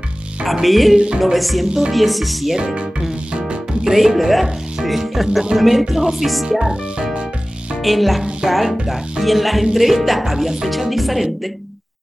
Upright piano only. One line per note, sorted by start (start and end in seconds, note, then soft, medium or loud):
0.40 0.66 C4 medium
0.40 0.66 D#4 medium
0.40 0.66 G#4 medium
1.11 1.38 C4 medium
1.11 1.38 D#4 medium
1.11 1.38 F4 medium
1.84 2.11 A#3 medium
1.84 2.11 D#4 medium
1.84 2.11 G4 medium
2.58 2.84 A#3 medium
2.58 2.84 D#4 medium
2.58 2.85 G4 medium
3.33 3.58 A#3 medium
3.33 3.58 D#4 medium
3.33 3.58 G4 medium
3.88 4.04 D#5 medium
4.05 4.31 A#3 medium
4.05 4.31 D#4 medium
4.05 4.31 G4 medium
4.05 4.22 F5 medium
4.24 4.41 G5 medium
4.78 5.04 A#3 medium
4.78 5.04 D#4 medium
4.78 5.04 G4 medium
5.50 5.76 A#3 medium
5.50 5.76 D#4 medium
5.50 5.77 G4 medium
6.24 6.50 A#3 medium
6.24 6.50 D#4 medium
6.24 6.50 G4 medium
6.79 6.96 D5 medium
6.98 7.23 A#3 medium
6.98 7.23 D#4 medium
6.98 7.23 G4 loud
6.98 7.15 D#5 medium
7.16 7.32 G5 medium
7.70 7.96 D4 medium
7.70 7.96 F4 medium
7.70 7.96 A#4 medium
8.43 8.69 D4 medium
8.43 8.69 F4 medium
8.43 8.69 G4 medium
9.16 9.41 D#4 medium
9.16 9.42 G4 medium
9.16 9.42 A#4 medium
9.89 10.14 D#4 medium
9.89 10.15 G4 medium
9.89 10.15 A#4 medium
10.61 10.87 D#4 medium
10.61 10.87 G4 medium
10.61 10.87 A#4 medium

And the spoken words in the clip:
a 1917. Increíble, ¿verdad? En documentos oficiales, en las cartas y en las entrevistas había fechas diferentes.